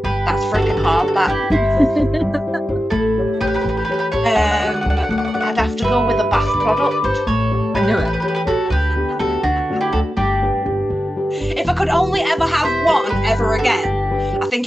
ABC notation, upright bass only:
X:1
M:6/8
L:1/16
Q:3/8=83
K:G
V:1 name="Upright bass" clef=bass
G,,,4 G,,,2 G,,,2 z2 G,,, z | G,,,4 G,,,2 G,,,2 z2 G,,, z | A,,,4 A,,,2 A,,,2 z2 A,,, z | D,,4 D,,2 D,,2 z2 D,, z |
G,,,4 G,,,2 G,,,2 z2 G,,, z | A,,,4 A,,,2 A,,,2 z2 A,,, z | D,,4 D,,2 D,,2 z2 D,, z | G,,,4 G,,,2 G,,,2 z2 G,,, z |
E,,,6 E,,,6 | G,,,6 G,,,6 |]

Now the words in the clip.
That's freaking hard. That. um, I'd have to go with a bath product. I knew it. if I could only ever have one ever again, I think